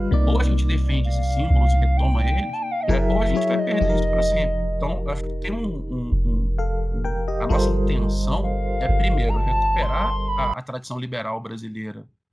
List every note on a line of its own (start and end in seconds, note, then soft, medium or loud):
0.00 0.13 G3 medium
0.00 0.14 F4 medium
0.00 0.13 B4 medium
0.00 0.14 F5 loud
0.11 1.46 C2 loud
0.11 1.60 C3 medium
0.11 1.60 A#3 medium
0.11 1.61 D#4 medium
0.11 1.61 D5 medium
1.05 1.99 F5 loud
1.50 2.39 C2 loud
1.97 2.55 G5 loud
2.53 2.64 A5 medium
2.62 2.73 G5 medium
2.71 2.82 F5 medium
2.80 2.90 D#5 medium
2.80 2.84 G5 medium
2.88 3.33 F#1 loud
2.88 3.25 F#3 medium
2.88 3.26 E4 medium
2.88 3.26 G#4 medium
2.88 3.27 A#4 medium
2.88 3.60 E5 loud
3.34 3.71 F#3 medium
3.34 3.72 E4 medium
3.34 3.72 G#4 medium
3.34 3.73 C#5 medium
3.58 5.43 D#5 loud
3.80 6.08 F1 loud
3.80 5.29 F3 medium
3.80 5.29 D#4 medium
3.80 5.30 G4 medium
3.80 3.89 A4 medium
3.89 5.34 A#4 medium
6.12 7.46 F1 loud
6.58 7.02 A4 medium
6.58 7.02 F5 medium
7.04 7.27 A#4 medium
7.04 7.26 G5 medium
7.28 7.72 G4 medium
7.28 7.71 D#5 medium
7.49 8.85 G1 loud
7.49 8.98 G3 medium
7.49 8.99 F4 medium
7.49 8.99 A4 medium
7.49 8.99 A#4 medium
7.49 9.00 C5 medium
8.43 9.30 F5 medium
8.89 10.54 G1 loud
9.29 9.37 A#5 medium
9.36 9.83 A5 loud
9.82 10.29 C6 loud
10.28 10.54 B5 loud